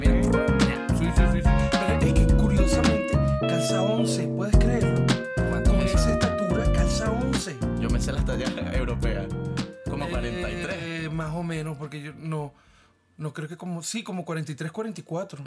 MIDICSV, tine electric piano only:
0, 0, Header, 1, 2, 480
1, 0, Start_track
1, 0, Tempo, 560748
1, 43, Time_signature, 4, 2, 24, 8
1, 11521, End_track
2, 0, Start_track
2, 0, Title_t, "Tine electric piano"
2, 0, Program_c, 0, 4
2, 45, Note_on_c, 0, 58, 88
2, 46, Note_on_c, 0, 61, 82
2, 50, Note_on_c, 0, 68, 82
2, 51, Note_on_c, 0, 72, 107
2, 810, Note_off_c, 0, 58, 0
2, 811, Note_off_c, 0, 61, 0
2, 812, Note_off_c, 0, 68, 0
2, 813, Note_off_c, 0, 72, 0
2, 1719, Note_on_c, 0, 59, 78
2, 1721, Note_on_c, 0, 63, 68
2, 1723, Note_on_c, 0, 64, 66
2, 1725, Note_on_c, 0, 71, 68
2, 1781, Note_on_c, 0, 73, 81
2, 1783, Note_off_c, 0, 71, 0
2, 2111, Note_off_c, 0, 59, 0
2, 2111, Note_off_c, 0, 63, 0
2, 2113, Note_off_c, 0, 64, 0
2, 2142, Note_off_c, 0, 73, 0
2, 2197, Note_on_c, 0, 59, 72
2, 2200, Note_on_c, 0, 63, 63
2, 2201, Note_on_c, 0, 64, 69
2, 2205, Note_on_c, 0, 73, 85
2, 2778, Note_off_c, 0, 59, 0
2, 2780, Note_off_c, 0, 63, 0
2, 2780, Note_off_c, 0, 64, 0
2, 2782, Note_off_c, 0, 73, 0
2, 2920, Note_on_c, 0, 48, 79
2, 2922, Note_on_c, 0, 58, 69
2, 2923, Note_on_c, 0, 64, 76
2, 2925, Note_on_c, 0, 69, 74
2, 2928, Note_on_c, 0, 74, 90
2, 3115, Note_off_c, 0, 48, 0
2, 3116, Note_off_c, 0, 58, 0
2, 3117, Note_off_c, 0, 64, 0
2, 3118, Note_off_c, 0, 69, 0
2, 3119, Note_off_c, 0, 74, 0
2, 3159, Note_on_c, 0, 48, 76
2, 3161, Note_on_c, 0, 58, 66
2, 3162, Note_on_c, 0, 64, 71
2, 3163, Note_on_c, 0, 69, 73
2, 3164, Note_on_c, 0, 74, 88
2, 3355, Note_off_c, 0, 48, 0
2, 3356, Note_off_c, 0, 58, 0
2, 3356, Note_off_c, 0, 64, 0
2, 3357, Note_off_c, 0, 69, 0
2, 3357, Note_off_c, 0, 74, 0
2, 3401, Note_on_c, 0, 48, 78
2, 3402, Note_on_c, 0, 58, 76
2, 3404, Note_on_c, 0, 64, 79
2, 3405, Note_on_c, 0, 69, 71
2, 3408, Note_on_c, 0, 74, 85
2, 3789, Note_off_c, 0, 48, 0
2, 3790, Note_off_c, 0, 58, 0
2, 3791, Note_off_c, 0, 64, 0
2, 3792, Note_off_c, 0, 69, 0
2, 3793, Note_off_c, 0, 74, 0
2, 3877, Note_on_c, 0, 58, 98
2, 3879, Note_on_c, 0, 65, 81
2, 3883, Note_on_c, 0, 67, 83
2, 3885, Note_on_c, 0, 75, 104
2, 4458, Note_off_c, 0, 58, 0
2, 4459, Note_off_c, 0, 65, 0
2, 4461, Note_off_c, 0, 67, 0
2, 4462, Note_off_c, 0, 75, 0
2, 4597, Note_on_c, 0, 58, 73
2, 4602, Note_on_c, 0, 65, 69
2, 4602, Note_on_c, 0, 67, 69
2, 4605, Note_on_c, 0, 75, 76
2, 5077, Note_off_c, 0, 58, 0
2, 5080, Note_off_c, 0, 65, 0
2, 5080, Note_off_c, 0, 67, 0
2, 5081, Note_off_c, 0, 75, 0
2, 5206, Note_on_c, 0, 58, 71
2, 5210, Note_on_c, 0, 65, 60
2, 5210, Note_on_c, 0, 67, 65
2, 5214, Note_on_c, 0, 75, 73
2, 5552, Note_off_c, 0, 58, 0
2, 5557, Note_off_c, 0, 65, 0
2, 5563, Note_off_c, 0, 67, 0
2, 5563, Note_on_c, 0, 58, 72
2, 5565, Note_off_c, 0, 75, 0
2, 5565, Note_on_c, 0, 62, 68
2, 5568, Note_on_c, 0, 65, 74
2, 5568, Note_on_c, 0, 72, 89
2, 6334, Note_off_c, 0, 58, 0
2, 6335, Note_off_c, 0, 62, 0
2, 6336, Note_off_c, 0, 65, 0
2, 6336, Note_off_c, 0, 72, 0
2, 6521, Note_on_c, 0, 58, 73
2, 6521, Note_on_c, 0, 62, 66
2, 6524, Note_on_c, 0, 65, 65
2, 6526, Note_on_c, 0, 72, 78
2, 6999, Note_off_c, 0, 58, 0
2, 6999, Note_off_c, 0, 62, 0
2, 7001, Note_off_c, 0, 65, 0
2, 7002, Note_off_c, 0, 72, 0
2, 7126, Note_on_c, 0, 58, 76
2, 7129, Note_on_c, 0, 62, 77
2, 7130, Note_on_c, 0, 65, 72
2, 7132, Note_on_c, 0, 72, 98
2, 7605, Note_off_c, 0, 58, 0
2, 7606, Note_off_c, 0, 62, 0
2, 7607, Note_off_c, 0, 65, 0
2, 7608, Note_off_c, 0, 72, 0
2, 7721, Note_on_c, 0, 55, 95
2, 7721, Note_on_c, 0, 63, 88
2, 7724, Note_on_c, 0, 65, 86
2, 7726, Note_on_c, 0, 70, 117
2, 8300, Note_off_c, 0, 55, 0
2, 8300, Note_off_c, 0, 63, 0
2, 8301, Note_off_c, 0, 65, 0
2, 8303, Note_off_c, 0, 70, 0
2, 8443, Note_on_c, 0, 55, 76
2, 8445, Note_on_c, 0, 63, 64
2, 8448, Note_on_c, 0, 65, 65
2, 8450, Note_on_c, 0, 69, 69
2, 8505, Note_off_c, 0, 69, 0
2, 8505, Note_on_c, 0, 70, 87
2, 8920, Note_off_c, 0, 55, 0
2, 8921, Note_off_c, 0, 63, 0
2, 8923, Note_off_c, 0, 65, 0
2, 8951, Note_off_c, 0, 70, 0
2, 9049, Note_on_c, 0, 55, 74
2, 9052, Note_on_c, 0, 63, 68
2, 9053, Note_on_c, 0, 65, 66
2, 9057, Note_on_c, 0, 70, 70
2, 9395, Note_off_c, 0, 65, 0
2, 9401, Note_on_c, 0, 58, 73
2, 9402, Note_off_c, 0, 55, 0
2, 9403, Note_on_c, 0, 62, 66
2, 9404, Note_off_c, 0, 63, 0
2, 9405, Note_on_c, 0, 65, 69
2, 9406, Note_off_c, 0, 70, 0
2, 9408, Note_on_c, 0, 72, 84
2, 10173, Note_off_c, 0, 58, 0
2, 10174, Note_off_c, 0, 62, 0
2, 10175, Note_off_c, 0, 65, 0
2, 10176, Note_off_c, 0, 72, 0
2, 10357, Note_on_c, 0, 58, 83
2, 10359, Note_on_c, 0, 62, 85
2, 10361, Note_on_c, 0, 65, 75
2, 10363, Note_on_c, 0, 72, 96
2, 10837, Note_off_c, 0, 58, 0
2, 10838, Note_off_c, 0, 62, 0
2, 10839, Note_off_c, 0, 65, 0
2, 10840, Note_off_c, 0, 72, 0
2, 10966, Note_on_c, 0, 58, 84
2, 10970, Note_on_c, 0, 62, 74
2, 10971, Note_on_c, 0, 65, 81
2, 10972, Note_on_c, 0, 69, 86
2, 11445, Note_off_c, 0, 58, 0
2, 11447, Note_off_c, 0, 62, 0
2, 11447, Note_off_c, 0, 65, 0
2, 11448, Note_off_c, 0, 69, 0
2, 11521, End_track
0, 0, End_of_file